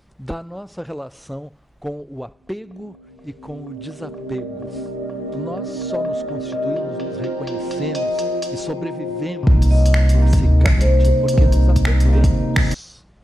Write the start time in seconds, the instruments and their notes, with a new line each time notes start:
1.85 ambient pad C4
1.96 ambient pad G4, closed hi-hat
2.05 ambient pad D5
2.24 ambient pad A#4, closed hi-hat
2.43 ambient pad D#5
2.47 closed hi-hat
2.71 closed hi-hat
2.95 closed hi-hat
3.19 closed hi-hat
3.43 closed hi-hat
3.67 closed hi-hat
3.91 closed hi-hat
4.14 closed hi-hat
4.38 closed hi-hat
4.62 closed hi-hat
4.86 closed hi-hat
5.10 closed hi-hat
5.34 closed hi-hat
5.57 closed hi-hat
5.66 ambient pad F4
5.71 ambient pad C5
5.81 closed hi-hat
5.86 vibraphone D#5, ambient pad G5
5.96 ambient pad A#5
6.05 closed hi-hat
6.29 closed hi-hat
6.52 vibraphone D#5, closed hi-hat
6.76 closed hi-hat
7.00 closed hi-hat
7.24 closed hi-hat
7.47 closed hi-hat
7.71 closed hi-hat
7.95 vibraphone D#5, closed hi-hat
8.19 closed hi-hat
8.42 closed hi-hat
9.43 sub bass C2, tine electric piano C3 A#3, kick
9.51 tine electric piano D#4
9.62 closed hi-hat
9.71 vibraphone D#5
9.86 closed hi-hat
9.94 finger snap
10.09 closed hi-hat
10.14 tine electric piano C3 A#3
10.22 tine electric piano D#4
10.33 kick, closed hi-hat
10.42 sub bass D2
10.66 sub bass C2, finger snap, kick
10.81 vibraphone C5, closed hi-hat
11.05 closed hi-hat
11.28 closed hi-hat
11.33 tine electric piano C3
11.38 sub bass C2, tine electric piano A#3 D#4, kick
11.52 closed hi-hat
11.76 kick, closed hi-hat
11.85 finger snap
12.00 closed hi-hat
12.05 tine electric piano C3
12.09 tine electric piano A#3 D#4
12.24 kick, closed hi-hat
12.56 finger snap, kick
12.71 closed hi-hat